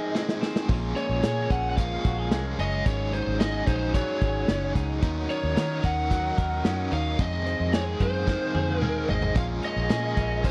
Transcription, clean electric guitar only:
0, 0, Header, 1, 2, 480
1, 0, Start_track
1, 0, Tempo, 542005
1, 612, Time_signature, 4, 2, 24, 8
1, 9302, End_track
2, 0, Start_track
2, 0, Title_t, "Clean electric guitar"
2, 0, Program_c, 0, 27
2, 0, Note_on_c, 0, 41, 87
2, 0, Note_on_c, 0, 51, 63
2, 0, Note_on_c, 0, 56, 62
2, 0, Note_on_c, 0, 60, 62
2, 0, Note_on_c, 0, 68, 68
2, 124, Note_off_c, 0, 56, 0
2, 127, Note_on_c, 0, 56, 58
2, 355, Note_off_c, 0, 60, 0
2, 366, Note_on_c, 0, 60, 57
2, 605, Note_on_c, 0, 46, 79
2, 612, Note_off_c, 0, 41, 0
2, 656, Note_off_c, 0, 51, 0
2, 657, Note_off_c, 0, 60, 0
2, 846, Note_on_c, 0, 61, 61
2, 1083, Note_off_c, 0, 68, 0
2, 1087, Note_on_c, 0, 68, 64
2, 1326, Note_off_c, 0, 61, 0
2, 1329, Note_on_c, 0, 61, 59
2, 1571, Note_on_c, 0, 53, 67
2, 1810, Note_off_c, 0, 68, 0
2, 1814, Note_on_c, 0, 66, 68
2, 1840, Note_off_c, 0, 56, 0
2, 1934, Note_off_c, 0, 66, 0
2, 1934, Note_on_c, 0, 68, 57
2, 2054, Note_on_c, 0, 56, 59
2, 2289, Note_off_c, 0, 61, 0
2, 2292, Note_on_c, 0, 61, 57
2, 2529, Note_off_c, 0, 46, 0
2, 2532, Note_on_c, 0, 44, 82
2, 2579, Note_off_c, 0, 53, 0
2, 2581, Note_off_c, 0, 68, 0
2, 2768, Note_off_c, 0, 61, 0
2, 2772, Note_on_c, 0, 63, 56
2, 3012, Note_on_c, 0, 68, 62
2, 3246, Note_off_c, 0, 63, 0
2, 3250, Note_on_c, 0, 63, 67
2, 3492, Note_on_c, 0, 54, 71
2, 3518, Note_off_c, 0, 56, 0
2, 3727, Note_off_c, 0, 68, 0
2, 3738, Note_on_c, 0, 68, 63
2, 3972, Note_on_c, 0, 61, 60
2, 4211, Note_off_c, 0, 63, 0
2, 4215, Note_on_c, 0, 63, 60
2, 4449, Note_on_c, 0, 51, 87
2, 4451, Note_off_c, 0, 44, 0
2, 4502, Note_off_c, 0, 68, 0
2, 4683, Note_off_c, 0, 63, 0
2, 4687, Note_on_c, 0, 63, 58
2, 4713, Note_off_c, 0, 61, 0
2, 4927, Note_on_c, 0, 70, 67
2, 5163, Note_off_c, 0, 63, 0
2, 5167, Note_on_c, 0, 63, 61
2, 5405, Note_off_c, 0, 54, 0
2, 5408, Note_on_c, 0, 54, 78
2, 5636, Note_off_c, 0, 70, 0
2, 5647, Note_on_c, 0, 70, 70
2, 5887, Note_on_c, 0, 61, 62
2, 6121, Note_off_c, 0, 63, 0
2, 6125, Note_on_c, 0, 63, 50
2, 6416, Note_off_c, 0, 70, 0
2, 6417, Note_off_c, 0, 54, 0
2, 6417, Note_off_c, 0, 61, 0
2, 6599, Note_off_c, 0, 63, 0
2, 6602, Note_on_c, 0, 60, 56
2, 6845, Note_on_c, 0, 68, 72
2, 7073, Note_off_c, 0, 60, 0
2, 7083, Note_on_c, 0, 60, 64
2, 7325, Note_off_c, 0, 51, 0
2, 7325, Note_on_c, 0, 51, 68
2, 7564, Note_off_c, 0, 68, 0
2, 7568, Note_on_c, 0, 68, 69
2, 7807, Note_on_c, 0, 56, 56
2, 8037, Note_off_c, 0, 60, 0
2, 8048, Note_on_c, 0, 60, 50
2, 8286, Note_on_c, 0, 46, 74
2, 8335, Note_off_c, 0, 51, 0
2, 8337, Note_off_c, 0, 60, 0
2, 8525, Note_on_c, 0, 61, 59
2, 8767, Note_off_c, 0, 68, 0
2, 8770, Note_on_c, 0, 68, 74
2, 9004, Note_off_c, 0, 61, 0
2, 9007, Note_on_c, 0, 61, 67
2, 9252, Note_on_c, 0, 53, 74
2, 9302, Note_off_c, 0, 46, 0
2, 9302, Note_off_c, 0, 53, 0
2, 9302, Note_off_c, 0, 56, 0
2, 9302, Note_off_c, 0, 61, 0
2, 9302, Note_off_c, 0, 68, 0
2, 9302, End_track
0, 0, End_of_file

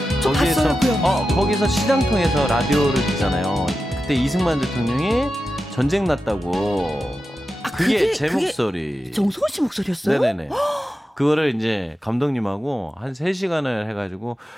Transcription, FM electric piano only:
0, 0, Header, 1, 2, 480
1, 0, Start_track
1, 0, Key_signature, 4, "minor"
1, 0, Tempo, 476190
1, 1306, Time_signature, 4, 2, 24, 8
1, 11542, End_track
2, 0, Start_track
2, 0, Title_t, "FM electric piano"
2, 0, Program_c, 0, 5
2, 0, Control_c, 0, 64, 127
2, 0, Note_on_c, 0, 49, 66
2, 0, Note_on_c, 0, 59, 67
2, 0, Note_on_c, 0, 61, 60
2, 0, Note_on_c, 0, 64, 58
2, 0, Note_on_c, 0, 68, 65
2, 0, Note_on_c, 0, 71, 70
2, 1261, Note_off_c, 0, 59, 0
2, 1264, Note_off_c, 0, 61, 0
2, 1267, Note_off_c, 0, 64, 0
2, 1270, Note_off_c, 0, 68, 0
2, 1273, Note_off_c, 0, 71, 0
2, 1295, Note_on_c, 0, 59, 67
2, 1300, Note_on_c, 0, 63, 62
2, 1307, Note_on_c, 0, 44, 64
2, 1307, Note_on_c, 0, 66, 59
2, 1313, Note_on_c, 0, 68, 61
2, 1319, Note_on_c, 0, 71, 76
2, 1320, Control_c, 0, 64, 0
2, 1325, Note_off_c, 0, 49, 0
2, 1476, Control_c, 0, 64, 127
2, 1986, Note_off_c, 0, 44, 0
2, 3182, Note_off_c, 0, 59, 0
2, 3184, Note_off_c, 0, 63, 0
2, 3188, Note_off_c, 0, 66, 0
2, 3191, Note_off_c, 0, 68, 0
2, 3194, Note_off_c, 0, 71, 0
2, 3214, Note_on_c, 0, 61, 60
2, 3221, Note_on_c, 0, 64, 57
2, 3226, Note_on_c, 0, 49, 59
2, 3231, Note_on_c, 0, 68, 55
2, 3236, Note_on_c, 0, 71, 63
2, 3238, Control_c, 0, 64, 0
2, 3428, Control_c, 0, 64, 127
2, 3906, Note_off_c, 0, 49, 0
2, 5101, Note_off_c, 0, 61, 0
2, 5105, Note_off_c, 0, 64, 0
2, 5110, Note_off_c, 0, 68, 0
2, 5113, Note_off_c, 0, 71, 0
2, 5134, Note_on_c, 0, 61, 63
2, 5143, Note_on_c, 0, 63, 54
2, 5146, Note_on_c, 0, 44, 57
2, 5150, Note_on_c, 0, 68, 55
2, 5158, Note_on_c, 0, 73, 63
2, 5160, Control_c, 0, 64, 0
2, 5345, Control_c, 0, 64, 127
2, 5826, Note_off_c, 0, 44, 0
2, 6551, Note_off_c, 0, 61, 0
2, 6556, Note_off_c, 0, 63, 0
2, 6559, Note_off_c, 0, 68, 0
2, 6563, Note_off_c, 0, 73, 0
2, 6581, Note_on_c, 0, 61, 41
2, 6585, Note_on_c, 0, 63, 40
2, 6590, Note_on_c, 0, 68, 40
2, 6592, Note_on_c, 0, 73, 47
2, 7045, Note_off_c, 0, 61, 0
2, 7057, Note_on_c, 0, 61, 61
2, 7062, Note_off_c, 0, 68, 0
2, 7066, Note_off_c, 0, 63, 0
2, 7066, Note_on_c, 0, 64, 54
2, 7069, Note_off_c, 0, 73, 0
2, 7070, Note_on_c, 0, 49, 60
2, 7074, Note_on_c, 0, 68, 51
2, 7077, Control_c, 0, 64, 0
2, 7082, Note_on_c, 0, 71, 64
2, 7232, Control_c, 0, 64, 127
2, 7747, Note_off_c, 0, 49, 0
2, 8943, Note_off_c, 0, 61, 0
2, 8948, Note_off_c, 0, 64, 0
2, 8952, Note_off_c, 0, 68, 0
2, 8956, Note_off_c, 0, 71, 0
2, 8976, Note_on_c, 0, 63, 55
2, 8984, Note_on_c, 0, 66, 53
2, 8987, Note_on_c, 0, 44, 58
2, 8993, Note_on_c, 0, 68, 50
2, 8998, Note_on_c, 0, 71, 61
2, 9000, Control_c, 0, 64, 0
2, 9201, Control_c, 0, 64, 127
2, 9666, Note_off_c, 0, 44, 0
2, 10863, Note_off_c, 0, 63, 0
2, 10867, Note_off_c, 0, 66, 0
2, 10871, Note_off_c, 0, 68, 0
2, 10874, Note_off_c, 0, 71, 0
2, 10918, Control_c, 0, 64, 0
2, 11542, End_track
0, 0, End_of_file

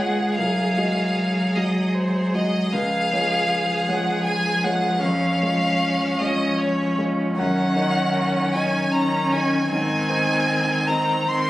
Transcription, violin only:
0, 0, Header, 1, 2, 480
1, 0, Start_track
1, 0, Key_signature, -5, "major"
1, 0, Tempo, 790514
1, 217, Time_signature, 3, 2, 24, 8
1, 2133, Tempo, 760456
1, 3093, Tempo, 782269
1, 7055, End_track
2, 0, Start_track
2, 0, Title_t, "Violin"
2, 0, Program_c, 0, 40
2, 0, Note_on_c, 0, 78, 53
2, 211, Note_off_c, 0, 78, 0
2, 214, Note_on_c, 0, 77, 61
2, 940, Note_on_c, 0, 75, 50
2, 949, Note_off_c, 0, 77, 0
2, 1176, Note_on_c, 0, 72, 52
2, 1185, Note_off_c, 0, 75, 0
2, 1419, Note_on_c, 0, 75, 60
2, 1428, Note_off_c, 0, 72, 0
2, 1653, Note_on_c, 0, 77, 71
2, 1662, Note_off_c, 0, 75, 0
2, 2365, Note_on_c, 0, 78, 60
2, 2375, Note_off_c, 0, 77, 0
2, 2588, Note_off_c, 0, 78, 0
2, 2591, Note_on_c, 0, 80, 67
2, 2842, Note_on_c, 0, 78, 64
2, 2852, Note_off_c, 0, 80, 0
2, 3071, Note_on_c, 0, 77, 77
2, 3081, Note_off_c, 0, 78, 0
2, 3800, Note_on_c, 0, 75, 69
2, 3809, Note_off_c, 0, 77, 0
2, 4040, Note_on_c, 0, 73, 64
2, 4049, Note_off_c, 0, 75, 0
2, 4282, Note_off_c, 0, 73, 0
2, 4523, Note_on_c, 0, 78, 83
2, 5241, Note_on_c, 0, 80, 77
2, 5250, Note_off_c, 0, 78, 0
2, 5475, Note_on_c, 0, 82, 71
2, 5484, Note_off_c, 0, 80, 0
2, 5721, Note_on_c, 0, 80, 70
2, 5730, Note_off_c, 0, 82, 0
2, 5951, Note_off_c, 0, 80, 0
2, 5955, Note_on_c, 0, 80, 88
2, 6675, Note_on_c, 0, 82, 72
2, 6684, Note_off_c, 0, 80, 0
2, 6922, Note_on_c, 0, 84, 74
2, 6931, Note_off_c, 0, 82, 0
2, 7055, Note_off_c, 0, 84, 0
2, 7055, End_track
0, 0, End_of_file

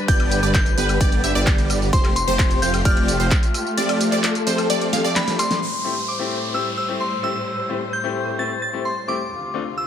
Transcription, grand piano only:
0, 0, Header, 1, 2, 480
1, 0, Start_track
1, 0, Key_signature, 0, "minor"
1, 0, Tempo, 461538
1, 86, Time_signature, 4, 2, 24, 8
1, 10263, End_track
2, 0, Start_track
2, 0, Title_t, "Grand piano"
2, 0, Program_c, 0, 0
2, 6080, Note_on_c, 0, 57, 77
2, 6084, Note_on_c, 0, 60, 71
2, 6088, Note_on_c, 0, 64, 71
2, 6092, Note_on_c, 0, 67, 84
2, 6158, Note_off_c, 0, 57, 0
2, 6160, Note_off_c, 0, 60, 0
2, 6162, Note_off_c, 0, 64, 0
2, 6164, Note_off_c, 0, 67, 0
2, 6440, Note_on_c, 0, 57, 79
2, 6444, Note_on_c, 0, 60, 80
2, 6448, Note_on_c, 0, 64, 76
2, 6453, Note_on_c, 0, 67, 90
2, 6774, Note_off_c, 0, 57, 0
2, 6776, Note_off_c, 0, 60, 0
2, 6779, Note_off_c, 0, 64, 0
2, 6781, Note_off_c, 0, 67, 0
2, 6800, Note_on_c, 0, 57, 73
2, 6804, Note_on_c, 0, 60, 70
2, 6808, Note_on_c, 0, 64, 72
2, 6812, Note_on_c, 0, 67, 84
2, 6923, Note_off_c, 0, 57, 0
2, 6925, Note_off_c, 0, 60, 0
2, 6928, Note_off_c, 0, 64, 0
2, 6930, Note_off_c, 0, 67, 0
2, 7160, Note_on_c, 0, 57, 69
2, 7164, Note_on_c, 0, 60, 62
2, 7168, Note_on_c, 0, 64, 68
2, 7172, Note_on_c, 0, 67, 76
2, 7283, Note_off_c, 0, 57, 0
2, 7285, Note_off_c, 0, 60, 0
2, 7287, Note_off_c, 0, 64, 0
2, 7290, Note_off_c, 0, 67, 0
2, 7520, Note_on_c, 0, 57, 74
2, 7524, Note_on_c, 0, 60, 70
2, 7528, Note_on_c, 0, 64, 69
2, 7533, Note_on_c, 0, 67, 85
2, 7598, Note_off_c, 0, 57, 0
2, 7600, Note_off_c, 0, 60, 0
2, 7603, Note_off_c, 0, 64, 0
2, 7605, Note_off_c, 0, 67, 0
2, 8000, Note_on_c, 0, 57, 75
2, 8005, Note_on_c, 0, 60, 69
2, 8009, Note_on_c, 0, 64, 69
2, 8013, Note_on_c, 0, 67, 84
2, 8079, Note_off_c, 0, 57, 0
2, 8081, Note_off_c, 0, 60, 0
2, 8083, Note_off_c, 0, 64, 0
2, 8085, Note_off_c, 0, 67, 0
2, 8360, Note_on_c, 0, 57, 88
2, 8364, Note_on_c, 0, 60, 79
2, 8368, Note_on_c, 0, 64, 75
2, 8373, Note_on_c, 0, 67, 95
2, 8695, Note_off_c, 0, 57, 0
2, 8697, Note_off_c, 0, 60, 0
2, 8699, Note_off_c, 0, 64, 0
2, 8701, Note_off_c, 0, 67, 0
2, 8720, Note_on_c, 0, 57, 77
2, 8725, Note_on_c, 0, 60, 70
2, 8729, Note_on_c, 0, 64, 70
2, 8733, Note_on_c, 0, 67, 81
2, 8844, Note_off_c, 0, 57, 0
2, 8846, Note_off_c, 0, 60, 0
2, 8848, Note_off_c, 0, 64, 0
2, 8850, Note_off_c, 0, 67, 0
2, 9080, Note_on_c, 0, 57, 70
2, 9085, Note_on_c, 0, 60, 67
2, 9089, Note_on_c, 0, 64, 67
2, 9093, Note_on_c, 0, 67, 78
2, 9204, Note_off_c, 0, 57, 0
2, 9206, Note_off_c, 0, 60, 0
2, 9208, Note_off_c, 0, 64, 0
2, 9210, Note_off_c, 0, 67, 0
2, 9441, Note_on_c, 0, 57, 76
2, 9445, Note_on_c, 0, 60, 71
2, 9449, Note_on_c, 0, 64, 69
2, 9453, Note_on_c, 0, 67, 86
2, 9519, Note_off_c, 0, 57, 0
2, 9521, Note_off_c, 0, 60, 0
2, 9523, Note_off_c, 0, 64, 0
2, 9525, Note_off_c, 0, 67, 0
2, 9920, Note_on_c, 0, 57, 82
2, 9925, Note_on_c, 0, 60, 75
2, 9929, Note_on_c, 0, 62, 75
2, 9933, Note_on_c, 0, 65, 83
2, 9998, Note_off_c, 0, 57, 0
2, 10001, Note_off_c, 0, 60, 0
2, 10003, Note_off_c, 0, 62, 0
2, 10005, Note_off_c, 0, 65, 0
2, 10263, End_track
0, 0, End_of_file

